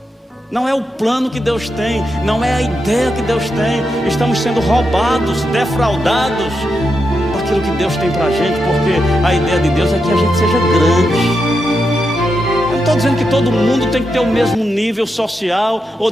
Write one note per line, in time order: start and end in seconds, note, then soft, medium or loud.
1.31 1.80 D2 soft
1.31 2.41 D3 soft
1.49 2.60 A3 soft
1.59 2.12 A3 soft
1.59 2.12 D4 soft
1.59 2.13 F4 soft
1.59 2.13 F5 soft
1.68 2.04 A4 soft
1.86 2.36 D2 soft
1.86 2.95 F5 soft
1.86 2.38 A5 medium
2.05 2.77 A4 soft
2.13 2.67 A3 soft
2.13 2.68 D4 soft
2.13 2.68 F4 soft
2.13 2.68 F5 soft
2.24 3.32 F4 soft
2.41 2.90 D2 soft
2.41 3.50 D3 soft
2.41 2.67 D4 soft
2.41 3.22 G5 medium
2.61 3.54 A3 soft
2.69 3.22 A3 soft
2.69 3.22 D4 soft
2.69 2.96 F4 soft
2.69 3.22 F4 soft
2.69 3.23 F5 soft
2.78 3.14 A4 soft
2.97 3.45 D2 soft
2.97 3.24 G4 soft
2.97 3.54 F5 soft
3.15 3.54 A4 soft
3.24 3.51 A3 soft
3.24 3.51 D4 soft
3.24 3.51 F4 soft
3.24 3.52 A4 soft
3.24 3.51 F5 soft
3.34 3.54 F4 soft
3.51 4.00 D2 soft
3.51 4.60 D3 soft
3.51 3.78 A#3 soft
3.51 3.77 E4 soft
3.51 3.78 G4 soft
3.51 4.06 A#4 soft
3.51 3.78 E5 soft
3.51 4.05 G5 medium
3.70 4.77 D4 soft
3.79 4.32 A#3 soft
3.79 4.32 E4 soft
3.79 4.32 G4 soft
3.79 4.31 E5 soft
3.87 4.41 A#4 soft
4.05 4.54 D2 soft
4.05 4.34 G4 soft
4.05 5.13 G5 soft
4.05 4.59 G5 medium
4.24 5.31 E5 soft
4.33 4.86 A#3 soft
4.33 4.86 E4 soft
4.33 4.86 G4 soft
4.33 4.61 A4 soft
4.33 4.86 E5 soft
4.43 4.95 A#4 soft
4.59 5.08 D2 soft
4.59 5.72 D3 soft
4.59 5.14 A#4 soft
4.59 5.14 D5 medium
4.78 5.72 D4 soft
4.87 5.42 A#3 soft
4.87 5.41 E4 soft
4.87 5.41 G4 soft
4.87 5.41 E5 soft
4.96 5.49 A#4 soft
5.13 5.63 D2 soft
5.13 5.70 G4 medium
5.13 5.42 E5 medium
5.13 6.22 G5 soft
5.33 6.41 E5 soft
5.42 5.69 A#3 soft
5.42 5.69 E4 soft
5.42 5.69 G4 soft
5.42 5.69 E5 soft
5.42 5.70 G5 medium
5.51 5.72 A#4 soft
5.69 6.18 C#2 soft
5.69 6.77 C#3 soft
5.69 6.24 E4 medium
5.69 6.51 A5 medium
5.87 6.96 C#4 soft
5.96 6.50 A3 soft
5.96 6.50 E4 soft
5.96 6.50 G4 soft
5.96 6.51 E5 soft
6.06 6.59 A4 soft
6.24 6.73 C#2 medium
6.24 6.52 A4 soft
6.24 7.32 G5 soft
6.42 7.50 E5 soft
6.52 7.05 A3 soft
6.52 7.05 E4 soft
6.52 6.79 G4 soft
6.52 7.06 G4 soft
6.52 7.06 E5 soft
6.52 6.79 A#5 medium
6.60 7.14 A4 soft
6.79 7.27 C#2 medium
6.79 7.90 C#3 soft
6.79 6.87 E4 soft
6.79 7.34 A5 medium
6.97 7.90 C#4 soft
7.06 7.60 A3 soft
7.06 7.60 E4 soft
7.06 7.33 F4 soft
7.06 7.61 G4 soft
7.06 7.60 E5 soft
7.15 7.68 A4 soft
7.33 7.82 C#2 medium
7.33 7.61 G4 medium
7.33 7.90 G5 soft
7.33 7.87 G5 medium
7.52 7.90 E5 soft
7.61 7.87 A3 soft
7.61 7.88 E4 medium
7.61 7.88 E4 soft
7.61 7.88 G4 soft
7.61 7.88 E5 soft
7.69 8.22 A4 soft
7.88 8.36 D2 medium
7.88 8.94 D3 soft
7.88 8.13 A3 soft
7.88 8.15 F4 medium
7.88 8.13 F4 soft
7.88 8.14 A4 soft
7.88 8.14 D5 soft
7.88 8.69 F5 medium
8.05 9.12 A3 soft
8.15 8.68 A3 soft
8.15 8.68 F4 soft
8.15 8.42 G4 medium
8.15 8.68 A4 soft
8.15 8.68 D5 soft
8.23 8.76 A4 soft
8.41 8.89 D2 medium
8.41 8.95 A4 medium
8.41 9.48 F5 soft
8.59 9.65 D5 soft
8.69 9.21 A3 soft
8.69 9.21 F4 soft
8.69 9.20 A4 soft
8.69 9.20 D5 soft
8.69 8.95 A5 medium
8.77 9.29 A4 soft
8.95 9.42 D2 medium
8.95 10.06 D3 soft
8.95 9.22 G4 medium
8.95 9.49 G5 medium
9.13 11.13 A3 soft
9.21 9.74 A3 soft
9.21 9.74 F4 soft
9.21 9.49 F4 medium
9.21 9.75 A4 soft
9.21 9.75 D5 soft
9.30 9.85 A4 soft
9.48 9.98 D2 medium
9.48 9.57 A4 medium
9.48 10.04 F5 medium
9.48 10.56 F5 soft
9.67 10.06 D5 soft
9.75 10.02 A3 soft
9.75 10.02 F4 soft
9.75 9.85 G4 medium
9.75 10.03 A4 soft
9.75 10.04 D5 soft
9.86 10.39 A4 soft
10.03 10.52 F2 medium
10.03 11.13 F3 medium
10.03 10.30 A3 medium
10.03 10.30 F4 medium
10.03 10.13 F4 medium
10.03 10.29 A4 medium
10.03 10.30 C5 medium
10.03 11.09 C6 medium
10.22 11.13 C4 soft
10.31 10.56 A3 soft
10.31 10.56 F4 soft
10.31 10.55 A4 soft
10.31 11.09 A4 medium
10.31 10.55 C5 soft
10.40 10.92 A4 soft
10.57 11.05 F2 medium
10.57 10.82 A3 soft
10.57 10.83 F4 soft
10.57 10.83 A4 medium
10.57 10.83 C5 medium
10.57 11.13 F5 soft
10.76 11.13 C5 soft
10.84 11.10 A3 soft
10.84 11.10 F4 soft
10.84 11.10 A4 soft
10.84 11.10 C5 soft
10.94 11.13 A4 soft
11.09 11.58 A#1 medium
11.09 12.19 A#2 medium
11.09 11.36 A#3 soft
11.09 11.36 D4 medium
11.09 11.35 G4 medium
11.09 11.38 G4 medium
11.09 11.35 A#4 medium
11.09 11.89 D6 medium
11.28 12.19 A#3 soft
11.36 11.62 A#3 medium
11.36 11.63 D4 medium
11.36 12.15 D4 medium
11.36 11.62 G4 soft
11.36 11.62 A#4 soft
11.47 11.99 G4 soft
11.63 12.11 A#1 medium
11.63 11.88 A#3 soft
11.63 11.89 D4 soft
11.63 11.90 G4 soft
11.63 11.89 A#4 medium
11.63 12.19 D5 medium
11.83 12.20 A#4 soft
11.90 12.16 A#3 soft
11.90 12.16 D4 soft
11.90 12.17 G4 soft
11.90 12.16 A#4 soft
11.90 12.16 D6 medium
12.00 12.20 G4 soft
12.16 12.64 A1 medium
12.16 13.24 A2 medium
12.16 12.42 F3 medium
12.16 12.42 F4 medium
12.16 12.25 F4 medium
12.16 12.42 C5 medium
12.16 12.70 C6 medium
12.35 13.42 A3 soft
12.43 12.69 F3 soft
12.43 12.69 F4 medium
12.43 12.69 F4 soft
12.43 12.70 G4 medium
12.43 12.69 C5 soft
12.53 12.87 F4 soft
12.70 13.19 A1 medium
12.70 12.96 F3 soft
12.70 12.96 F4 medium
12.70 12.97 F4 medium
12.70 12.98 F4 medium
12.70 12.97 C5 medium
12.70 13.76 C5 soft
12.70 13.52 A5 medium
12.89 13.59 F4 soft
12.97 13.23 F3 soft
12.97 13.25 E4 medium
12.97 13.24 F4 soft
12.97 13.22 F4 soft
12.97 13.23 C5 soft
13.07 14.13 C4 soft
13.24 13.73 A1 medium
13.24 14.31 A2 soft
13.24 13.51 F3 medium
13.24 13.50 F4 medium
13.24 13.52 F4 medium
13.24 13.52 F4 soft
13.24 13.50 C5 medium
13.43 14.50 A3 soft
13.52 13.78 F3 soft
13.52 13.77 F4 soft
13.52 13.78 F4 soft
13.52 13.79 G4 medium
13.52 13.77 C5 soft
13.61 13.95 F4 soft
13.77 14.27 A1 medium
13.77 14.05 F3 soft
13.77 14.04 F4 soft
13.77 14.05 F4 soft
13.77 13.87 A4 medium
13.77 14.55 C5 soft
13.77 14.04 C5 soft
13.96 14.55 F4 soft
14.05 14.31 F3 soft
14.05 14.33 E4 medium
14.05 14.31 F4 soft
14.05 14.32 F4 soft
14.05 14.31 C5 soft
14.14 14.55 C4 soft
14.32 14.55 A1 medium
14.32 14.55 A2 medium
14.32 14.55 F3 soft
14.32 14.55 D#4 soft
14.32 14.55 F4 medium
14.32 14.55 F4 soft
14.32 14.55 C5 soft
14.32 14.55 G5 medium
14.51 14.55 A3 soft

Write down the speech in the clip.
Não é o plano que Deus tem, não é a ideia que Deus tem. Estamos sendo roubados, defraudados daquilo que Deus tem para a gente, porque a ideia de Deus é que a gente seja grande. Eu não estou dizendo que todo mundo tem que ter o mesmo nível social ou